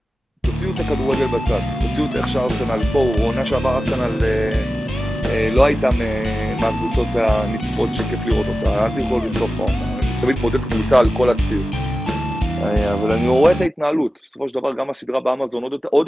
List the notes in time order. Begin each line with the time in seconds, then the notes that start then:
0.44 D1 D2 A2, kick, closed hi-hat
0.77 G1 D2 A2 F#5, closed hi-hat
1.12 A1 D2 B2 A5, snare, closed hi-hat
1.46 B1 D2 B2 F5, kick, closed hi-hat
1.81 C2 D2 B2, kick, closed hi-hat
2.12 B1 D2 F#5, closed hi-hat
2.16 B2
2.49 A1 D2 A2, snare, closed hi-hat
2.80 F#1 D2 A2 D5, kick, closed hi-hat
3.14 C2 D2 D5, kick, closed hi-hat
3.19 A2
3.49 D1 D2 A2 C5, closed hi-hat
3.85 A1 D2 B2, snare, closed hi-hat
4.20 G1 D2 B2, kick, closed hi-hat
4.52 B1 D2 B2 D5, kick, closed hi-hat
4.88 G1 D2 B2 D5, closed hi-hat
5.22 F#1 D2 A2, snare, closed hi-hat
5.56 A1 D2 A2, kick, closed hi-hat
5.91 D1 D2 A2, kick, closed hi-hat
6.24 G1 D2 A2 F#5, closed hi-hat
6.59 A1 D2 B2 A5, snare, closed hi-hat
6.91 B1 D2 B2 F5, kick, closed hi-hat
7.14 snare
7.28 C2 D2 B2, kick, closed hi-hat
7.60 B1 D2 B2 F#5, closed hi-hat
7.97 A1 D2 A2, snare, closed hi-hat
8.30 F#1 D2 A2 D5, kick, closed hi-hat
8.64 C2 D2 A2 F5, kick, closed hi-hat
8.99 D1 D2 A2, closed hi-hat
9.33 A1 D2 B2, snare, closed hi-hat
9.67 G1 D2 B2 F#5, kick, closed hi-hat
10.02 B1 D2 B2, kick, closed hi-hat
10.36 G1 D2 B2, closed hi-hat
10.69 F#1 D2 A2, snare, closed hi-hat
11.04 A1 D2 A2, kick, closed hi-hat
11.38 G1 G2 D3, kick, closed hi-hat
11.73 C2 G2 D3 G5, closed hi-hat
12.06 D2 G2 E3 A5, snare, closed hi-hat
12.41 E2 G2 E3 F5, kick, closed hi-hat
12.61 snare
12.76 E2 G2 E3, kick, closed hi-hat
13.10 E2 G2 E3 G5, closed hi-hat
13.44 D2 G2 D3, snare, closed hi-hat